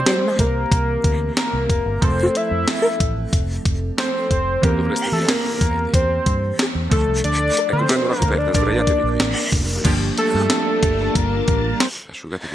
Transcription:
0.00 1.98 E3 medium
0.00 1.98 A#3 medium
0.00 1.98 C4 medium
0.00 1.99 G4 medium
0.00 0.36 C5 loud
0.06 snare loud
0.06 closed hi-hat medium
0.39 0.64 C2 medium
0.39 1.33 A#4 medium
0.39 kick medium
0.39 closed hi-hat medium
0.71 0.96 C2 medium
0.71 kick medium
0.71 closed hi-hat medium
1.04 1.29 D2 medium
1.04 kick medium
1.04 closed hi-hat medium
1.37 2.05 A#4 medium
1.37 snare loud
1.37 closed hi-hat medium
1.53 1.66 C2 medium
1.69 1.82 F1 medium
1.69 kick medium
1.69 closed hi-hat medium
1.86 1.98 G1 medium
2.01 2.27 F1 loud
2.01 3.93 F3 medium
2.01 3.94 A3 medium
2.01 3.94 C4 medium
2.01 3.95 A4 medium
2.01 2.38 C5 loud
2.01 kick loud
2.01 closed hi-hat medium
2.35 3.34 E5 medium
2.35 closed hi-hat medium
2.51 2.63 F2 loud
2.68 snare loud
2.68 closed hi-hat medium
3.00 3.25 A1 medium
3.00 kick medium
3.00 closed hi-hat medium
3.33 3.57 F1 medium
3.33 kick medium
3.33 closed hi-hat medium
3.65 3.90 F1 medium
3.65 kick medium
3.65 closed hi-hat medium
3.97 4.63 F3 soft
3.97 4.63 A3 soft
3.97 4.62 C4 soft
3.97 4.64 A4 medium
3.97 4.66 C5 loud
3.97 snare loud
3.97 closed hi-hat medium
4.31 4.55 F1 medium
4.31 kick medium
4.31 closed hi-hat medium
4.62 4.88 E2 loud
4.62 6.87 E3 medium
4.62 6.87 A#3 medium
4.62 6.88 C4 medium
4.62 6.88 G4 medium
4.62 5.12 A#4 loud
4.62 kick loud
4.62 closed hi-hat medium
4.96 closed hi-hat medium
5.12 5.24 E3 medium
5.12 5.31 A4 medium
5.29 5.94 A#4 loud
5.29 snare loud
5.29 closed hi-hat medium
5.61 5.85 E2 medium
5.61 kick medium
5.61 closed hi-hat medium
5.94 6.18 E2 medium
5.94 6.55 C5 medium
5.94 kick medium
5.94 closed hi-hat medium
6.26 6.51 G2 medium
6.26 kick medium
6.26 closed hi-hat medium
6.59 snare loud
6.59 closed hi-hat medium
6.75 6.87 E2 medium
6.90 7.04 D2 medium
6.90 8.50 F3 medium
6.90 8.51 A3 medium
6.90 8.51 D4 medium
6.90 7.22 A4 medium
6.90 8.52 A4 medium
6.90 kick loud
6.90 closed hi-hat medium
7.08 7.20 C2 medium
7.24 7.49 D2 loud
7.24 7.70 D5 loud
7.24 closed hi-hat medium
7.57 closed hi-hat medium
7.73 7.85 D3 medium
7.73 8.20 C5 loud
7.89 snare loud
7.89 closed hi-hat medium
8.20 8.46 D2 medium
8.20 8.40 A#4 loud
8.20 kick medium
8.20 closed hi-hat medium
8.38 8.54 D5 medium
8.53 8.67 A#1 medium
8.53 9.82 F3 medium
8.53 9.82 A#3 medium
8.53 9.83 D4 medium
8.53 9.83 A#4 medium
8.53 9.48 D5 medium
8.53 kick medium
8.53 closed hi-hat medium
8.71 8.83 A1 medium
8.87 kick medium
8.87 closed hi-hat medium
9.04 9.16 A#1 medium
9.20 9.32 A1 medium
9.20 snare loud
9.20 closed hi-hat medium
9.52 9.77 F1 medium
9.52 kick medium
9.52 open hi-hat medium
9.84 10.09 G1 loud
9.84 11.91 F3 medium
9.84 11.91 G3 medium
9.84 11.91 A#3 medium
9.84 11.91 D4 medium
9.84 11.91 F4 medium
9.84 11.91 G4 medium
9.84 11.91 A5 medium
9.84 kick loud
9.84 closed hi-hat medium
9.84 crash medium
10.18 11.17 A4 medium
10.18 closed hi-hat medium
10.35 10.46 G2 medium
10.50 snare loud
10.50 closed hi-hat medium
10.83 11.07 G1 medium
10.83 kick medium
10.83 closed hi-hat medium
11.15 11.40 G1 loud
11.15 11.82 A#4 medium
11.15 kick medium
11.15 closed hi-hat medium
11.48 11.72 A1 medium
11.48 kick medium
11.48 closed hi-hat medium
11.80 11.91 C5 medium
11.80 snare loud
11.80 closed hi-hat loud

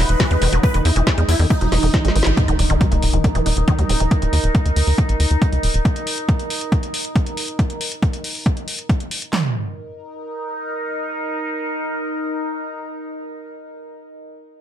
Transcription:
0.00 2.36 D#4 medium
0.00 0.55 B4 loud
0.09 0.15 E1 medium
0.09 closed hi-hat medium
0.20 0.23 E3 loud
0.20 kick loud
0.20 snare loud
0.20 closed hi-hat medium
0.31 0.37 E2 medium
0.31 0.37 G#3 medium
0.31 closed hi-hat medium
0.42 0.48 E1 loud
0.42 0.50 D#3 medium
0.42 open hi-hat loud
0.52 0.59 E1 medium
0.52 0.58 F#3 medium
0.52 closed hi-hat medium
0.63 0.77 B4 loud
0.63 kick loud
0.63 closed hi-hat medium
0.74 0.81 E1 medium
0.74 0.83 D#3 medium
0.74 closed hi-hat medium
0.85 0.92 E2 loud
0.85 0.89 E4 medium
0.85 open hi-hat loud
0.96 1.02 E1 loud
0.96 1.02 E3 medium
0.96 closed hi-hat medium
1.07 1.10 E3 loud
1.07 kick loud
1.07 snare loud
1.07 closed hi-hat medium
1.18 1.24 E2 medium
1.18 1.24 G#3 medium
1.18 closed hi-hat medium
1.29 1.35 E2 loud
1.29 1.38 E4 medium
1.29 open hi-hat loud
1.39 1.46 E2 medium
1.39 1.45 D#3 medium
1.39 open hi-hat medium
1.50 2.29 D#4 loud
1.50 1.59 E4 medium
1.50 kick loud
1.50 closed hi-hat medium
1.61 1.68 E1 medium
1.61 1.67 F#3 medium
1.61 closed hi-hat medium
1.72 1.79 E1 loud
1.72 1.81 E3 medium
1.72 snare medium
1.72 open hi-hat loud
1.83 1.89 E1 medium
1.83 1.89 D#3 medium
1.83 open hi-hat medium
1.94 2.03 E3 medium
1.94 kick loud
1.94 snare medium
1.94 closed hi-hat medium
2.05 2.11 G#1 medium
2.05 2.11 G#3 medium
2.05 snare medium
2.05 closed hi-hat medium
2.16 2.22 G#1 loud
2.16 2.21 E3 medium
2.16 open hi-hat loud
2.23 2.33 G#1 medium
2.23 2.35 E3 medium
2.23 snare loud
2.23 closed hi-hat medium
2.37 7.63 D#4 medium
2.37 7.63 A#4 medium
2.37 kick loud
2.37 closed hi-hat medium
2.37 impact medium
2.48 2.55 D#1 medium
2.48 2.54 D#3 loud
2.48 closed hi-hat medium
2.59 2.66 D#1 loud
2.59 2.63 D#4 medium
2.59 open hi-hat loud
2.70 2.76 D#1 medium
2.70 2.76 D#3 loud
2.70 closed hi-hat medium
2.81 2.90 G3 medium
2.81 kick loud
2.81 closed hi-hat medium
2.92 2.98 D#1 medium
2.92 2.97 A#3 medium
2.92 closed hi-hat medium
3.02 3.09 D#1 loud
3.02 open hi-hat loud
3.13 3.20 D#1 medium
3.13 3.19 E3 medium
3.13 closed hi-hat medium
3.24 3.30 D#3 medium
3.24 kick loud
3.24 closed hi-hat medium
3.35 3.42 D#1 medium
3.35 3.41 E3 loud
3.35 closed hi-hat medium
3.46 3.52 D#1 loud
3.46 3.49 D#4 medium
3.46 open hi-hat loud
3.57 3.63 D#1 medium
3.57 closed hi-hat medium
3.68 3.71 D#3 loud
3.68 kick loud
3.68 closed hi-hat medium
3.79 3.85 D#2 medium
3.79 3.84 G3 medium
3.79 closed hi-hat medium
3.89 3.96 D#1 loud
3.89 3.98 C#3 medium
3.89 open hi-hat loud
4.00 4.07 D#1 medium
4.00 4.06 E3 medium
4.00 closed hi-hat medium
4.11 kick loud
4.11 closed hi-hat medium
4.22 4.29 D#1 medium
4.22 closed hi-hat medium
4.33 4.39 D#2 loud
4.33 open hi-hat loud
4.44 4.50 D#1 medium
4.44 closed hi-hat medium
4.55 kick loud
4.55 closed hi-hat medium
4.66 4.72 D#2 medium
4.66 closed hi-hat medium
4.76 4.83 D#2 loud
4.76 open hi-hat loud
4.87 4.94 D#2 medium
4.87 open hi-hat medium
4.98 kick loud
4.98 closed hi-hat medium
5.09 5.16 A#1 medium
5.09 closed hi-hat medium
5.20 5.26 D#2 loud
5.20 open hi-hat loud
5.31 5.37 D#2 medium
5.31 closed hi-hat soft
5.42 kick loud
5.42 closed hi-hat medium
5.53 5.59 C#2 medium
5.53 closed hi-hat medium
5.63 5.70 D#1 loud
5.63 open hi-hat loud
5.74 5.81 D#1 medium
5.74 closed hi-hat medium
5.85 kick loud
5.85 closed hi-hat medium
5.96 closed hi-hat soft
6.07 open hi-hat loud
6.18 closed hi-hat medium
6.29 kick loud
6.29 closed hi-hat medium
6.40 closed hi-hat soft
6.50 open hi-hat loud
6.61 closed hi-hat medium
6.72 kick loud
6.72 closed hi-hat medium
6.83 closed hi-hat medium
6.94 open hi-hat loud
7.05 closed hi-hat medium
7.16 kick loud
7.16 closed hi-hat medium
7.26 closed hi-hat medium
7.37 open hi-hat loud
7.48 closed hi-hat soft
7.59 kick loud
7.59 closed hi-hat medium
7.70 closed hi-hat medium
7.81 open hi-hat loud
7.92 closed hi-hat medium
8.03 kick loud
8.03 closed hi-hat medium
8.13 closed hi-hat medium
8.24 open hi-hat loud
8.35 open hi-hat medium
8.46 kick loud
8.46 closed hi-hat medium
8.57 closed hi-hat soft
8.68 open hi-hat loud
8.79 closed hi-hat soft
8.89 kick loud
8.89 closed hi-hat medium
9.00 closed hi-hat soft
9.11 open hi-hat loud
9.22 closed hi-hat soft
9.33 13.49 D#4 medium
9.33 13.49 A#4 medium
9.33 snare loud
9.33 clap medium
9.33 floor tom loud

